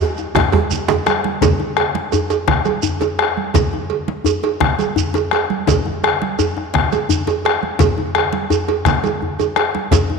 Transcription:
0.01 djembe slap soft
0.17 djembe tone medium
0.17 shekere soft
0.35 bombo rim loud
0.35 bombo low loud
0.35 djembe slap medium
0.35 djembe tone loud
0.35 high conga soft
0.35 low conga medium
0.35 djembe bass medium
0.52 bombo rim soft
0.52 cowbell medium
0.52 djembe slap soft
0.52 djembe tone loud
0.52 high conga medium
0.71 bombo rim soft
0.71 low conga soft
0.71 djembe bass soft
0.71 shekere medium
0.88 bombo rim soft
0.88 cowbell medium
0.88 djembe slap loud
0.88 low conga medium
0.88 djembe bass medium
0.88 shekere soft
1.06 bombo rim loud
1.06 cowbell medium
1.06 djembe slap medium
1.06 high conga medium
1.06 shekere soft
1.24 bombo rim soft
1.24 djembe slap medium
1.24 high conga medium
1.41 bombo low loud
1.41 cowbell medium
1.41 djembe slap medium
1.41 djembe bass medium
1.41 low conga medium
1.41 shekere medium
1.60 djembe tone medium
1.77 bombo rim loud
1.77 cowbell medium
1.77 high conga soft
1.95 djembe slap medium
1.95 high conga medium
2.12 cowbell medium
2.12 djembe bass medium
2.12 shekere medium
2.30 bombo rim soft
2.30 cowbell medium
2.30 djembe tone medium
2.30 shekere soft
2.48 bombo rim loud
2.48 bombo low loud
2.48 djembe slap medium
2.48 low conga medium
2.65 bombo rim soft
2.65 cowbell soft
2.65 high conga medium
2.65 shekere soft
2.82 djembe bass medium
2.82 shekere medium
3.01 cowbell soft
3.01 djembe slap medium
3.01 djembe tone medium
3.01 shekere soft
3.19 bombo rim loud
3.19 cowbell soft
3.19 high conga soft
3.37 djembe slap soft
3.37 high conga medium
3.54 bombo low loud
3.54 cowbell medium
3.54 djembe slap medium
3.54 low conga medium
3.54 djembe bass medium
3.54 shekere medium
3.72 high conga soft
3.72 djembe tone medium
3.90 cowbell soft
3.90 high conga soft
4.08 djembe slap medium
4.08 high conga medium
4.24 cowbell soft
4.24 djembe bass medium
4.24 shekere medium
4.43 bombo rim soft
4.43 cowbell medium
4.43 djembe tone medium
4.60 bombo rim loud
4.60 bombo low loud
4.60 djembe slap medium
4.60 low conga medium
4.79 bombo rim soft
4.79 cowbell soft
4.79 high conga medium
4.79 shekere soft
4.96 djembe bass medium
4.96 shekere medium
5.14 cowbell medium
5.14 djembe slap medium
5.14 djembe tone medium
5.14 shekere soft
5.31 bombo rim loud
5.31 cowbell medium
5.31 high conga soft
5.50 djembe slap soft
5.50 high conga medium
5.67 bombo low loud
5.67 cowbell medium
5.67 djembe slap medium
5.67 djembe bass medium
5.67 low conga medium
5.67 shekere medium
5.86 djembe tone medium
5.86 high conga soft
6.03 bombo rim loud
6.03 cowbell medium
6.03 high conga soft
6.22 djembe slap medium
6.22 high conga medium
6.39 cowbell soft
6.39 djembe bass medium
6.39 shekere medium
6.57 bombo rim soft
6.57 djembe tone medium
6.74 bombo rim loud
6.74 bombo low loud
6.74 djembe slap medium
6.74 low conga medium
6.92 bombo rim soft
6.92 cowbell medium
6.92 high conga medium
6.92 shekere soft
7.09 djembe bass medium
7.09 shekere medium
7.27 cowbell medium
7.27 djembe slap medium
7.27 djembe tone medium
7.27 shekere soft
7.45 bombo rim loud
7.45 cowbell medium
7.45 high conga soft
7.63 djembe slap soft
7.63 high conga soft
7.79 bombo low loud
7.79 cowbell medium
7.79 djembe slap loud
7.79 high conga soft
7.79 djembe bass medium
7.79 low conga medium
7.79 shekere medium
7.98 djembe tone medium
7.98 high conga soft
8.15 bombo rim loud
8.15 cowbell medium
8.15 high conga soft
8.33 djembe slap medium
8.33 high conga medium
8.50 bombo rim soft
8.50 cowbell medium
8.50 djembe bass medium
8.50 shekere medium
8.68 bombo rim soft
8.68 cowbell medium
8.68 djembe slap soft
8.68 djembe tone medium
8.85 bombo rim loud
8.85 bombo low loud
8.85 djembe slap medium
8.85 low conga medium
8.85 shekere soft
9.03 bombo rim soft
9.03 cowbell medium
9.03 high conga medium
9.03 djembe bass soft
9.03 shekere soft
9.21 bombo rim soft
9.21 high conga soft
9.21 djembe bass medium
9.39 cowbell medium
9.39 high conga soft
9.39 djembe bass medium
9.39 shekere soft
9.56 bombo rim loud
9.56 cowbell medium
9.56 djembe slap medium
9.56 high conga soft
9.75 djembe slap medium
9.75 high conga soft
9.91 bombo low loud
9.91 cowbell medium
9.91 djembe slap medium
9.91 low conga medium
9.91 djembe bass medium
9.91 shekere medium
10.10 djembe tone medium
10.10 high conga soft

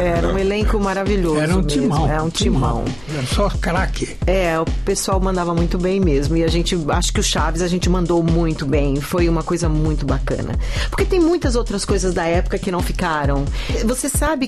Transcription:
0.05 closed hi-hat medium
0.16 kick loud
0.16 snare loud
0.16 closed hi-hat medium
0.27 closed hi-hat soft
0.38 open hi-hat medium
0.50 closed hi-hat medium
0.61 kick loud
0.61 closed hi-hat medium
0.73 closed hi-hat medium
0.84 open hi-hat loud
0.95 closed hi-hat medium
1.06 kick loud
1.06 snare loud
1.06 closed hi-hat medium
1.18 closed hi-hat medium
1.29 open hi-hat medium
1.40 closed hi-hat medium
1.51 kick loud
1.51 closed hi-hat medium
1.63 closed hi-hat medium
1.74 open hi-hat loud
1.85 closed hi-hat medium
1.96 kick loud
1.96 snare loud
1.96 closed hi-hat medium
2.08 closed hi-hat medium
2.19 open hi-hat medium
2.31 closed hi-hat medium
2.42 kick loud
2.42 closed hi-hat medium
2.53 snare soft
2.53 closed hi-hat medium
2.64 kick medium
2.64 open hi-hat loud
2.76 closed hi-hat medium
2.87 snare loud
2.87 closed hi-hat medium
2.98 closed hi-hat medium
3.09 open hi-hat medium
3.21 closed hi-hat medium
3.32 kick loud
3.32 closed hi-hat medium
3.32 crash loud
3.43 closed hi-hat medium
3.54 kick medium
3.54 open hi-hat loud
3.66 closed hi-hat medium
3.77 kick loud
3.77 snare loud
3.77 closed hi-hat loud
3.89 closed hi-hat medium
4.00 open hi-hat medium
4.11 closed hi-hat medium
4.22 kick loud
4.22 closed hi-hat loud
4.34 closed hi-hat medium
4.45 open hi-hat loud
4.56 closed hi-hat medium
4.67 kick loud
4.67 snare loud
4.67 closed hi-hat loud
4.79 closed hi-hat medium
4.90 open hi-hat medium
5.01 closed hi-hat medium
5.12 kick loud
5.12 closed hi-hat loud
5.24 closed hi-hat medium
5.35 open hi-hat loud
5.46 closed hi-hat medium
5.57 kick loud
5.57 snare loud
5.57 closed hi-hat loud
5.69 closed hi-hat medium
5.80 open hi-hat loud
5.92 closed hi-hat medium
6.02 kick loud
6.02 closed hi-hat loud
6.14 snare soft
6.14 closed hi-hat medium
6.25 kick medium
6.25 open hi-hat loud
6.37 closed hi-hat medium
6.48 kick loud
6.48 snare loud
6.48 closed hi-hat loud
6.59 closed hi-hat medium
6.70 open hi-hat loud
6.82 closed hi-hat medium
6.93 kick loud
6.93 closed hi-hat medium
7.04 closed hi-hat medium
7.15 kick medium
7.15 open hi-hat loud
7.27 closed hi-hat medium
7.38 kick loud
7.38 snare loud
7.38 closed hi-hat loud
7.49 closed hi-hat medium
7.60 open hi-hat loud
7.72 closed hi-hat medium
7.83 kick loud
7.83 closed hi-hat loud
7.94 closed hi-hat medium
8.05 open hi-hat loud
8.17 closed hi-hat medium
8.28 kick loud
8.28 snare loud
8.28 closed hi-hat loud
8.40 closed hi-hat medium
8.50 open hi-hat loud
8.62 closed hi-hat medium
8.73 kick loud
8.73 closed hi-hat medium
8.85 closed hi-hat medium
8.96 open hi-hat loud
9.07 closed hi-hat medium
9.18 kick loud
9.18 snare loud
9.18 closed hi-hat medium
9.30 closed hi-hat soft
9.41 open hi-hat medium
9.52 closed hi-hat medium
9.63 kick loud
9.63 closed hi-hat medium
9.75 snare soft
9.75 closed hi-hat medium
9.86 kick medium
9.86 open hi-hat loud
9.97 closed hi-hat medium
10.08 kick loud
10.08 snare loud
10.08 closed hi-hat medium
10.20 closed hi-hat medium
10.31 open hi-hat loud
10.43 closed hi-hat medium
10.54 kick loud
10.54 closed hi-hat medium
10.54 ride medium
10.65 closed hi-hat soft
10.65 ride medium
10.76 kick medium
10.76 open hi-hat loud
10.76 ride medium
10.88 closed hi-hat medium
10.88 ride medium
10.99 kick loud
10.99 snare loud
10.99 closed hi-hat medium
10.99 ride medium
11.10 closed hi-hat soft
11.10 ride medium
11.21 open hi-hat medium
11.21 ride medium
11.33 closed hi-hat medium
11.33 ride medium
11.44 kick loud
11.44 closed hi-hat medium
11.44 ride medium
11.55 closed hi-hat medium
11.55 ride medium
11.66 open hi-hat loud
11.66 ride medium
11.78 closed hi-hat medium
11.78 ride medium
11.89 kick loud
11.89 snare loud
11.89 closed hi-hat medium
11.89 ride medium
12.01 closed hi-hat soft
12.01 ride medium
12.12 open hi-hat medium
12.12 ride medium
12.23 closed hi-hat medium
12.23 ride medium
12.34 kick loud
12.34 closed hi-hat medium
12.34 ride medium
12.46 closed hi-hat medium
12.46 ride medium
12.57 open hi-hat loud
12.57 ride medium
12.68 closed hi-hat medium
12.68 ride medium
12.79 kick loud
12.79 snare loud
12.79 closed hi-hat medium
12.79 ride medium
12.91 closed hi-hat soft
12.91 ride medium
13.02 open hi-hat medium
13.02 ride medium
13.13 closed hi-hat medium
13.13 ride medium
13.24 kick loud
13.24 closed hi-hat medium
13.24 ride medium
13.36 snare soft
13.36 closed hi-hat soft
13.36 ride medium
13.47 kick medium
13.47 open hi-hat loud
13.47 ride medium
13.59 closed hi-hat medium
13.59 ride medium
13.69 kick loud
13.69 snare loud
13.69 closed hi-hat medium
13.69 ride medium
13.81 closed hi-hat soft
13.81 ride medium
13.92 open hi-hat medium
13.92 ride medium
14.03 closed hi-hat medium
14.03 ride medium
14.14 kick loud
14.14 closed hi-hat medium
14.14 ride medium

